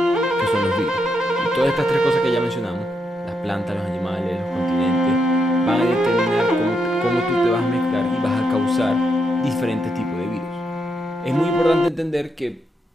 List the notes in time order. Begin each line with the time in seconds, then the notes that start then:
Already playing: F3 F4
0.17 A#4
0.23 C5
0.31 A#4
0.41 C5
0.47 A#4
0.55 C5
0.63 A#4
0.71 C5
0.79 A#4
0.88 C5
0.98 A#4
1.06 C5
1.14 A#4
1.20 C5
1.28 F3 A#4
1.36 C5
1.45 A#4
1.51 C5
1.61 A#4
1.70 C5
1.78 A#4
4.49 C4
5.67 D#4
5.81 F4
5.94 G#4
6.06 A#4
6.18 C5
6.29 G#4
6.40 A#4
6.52 D#4
6.67 F4
7.60 C4
8.43 F3
11.31 F4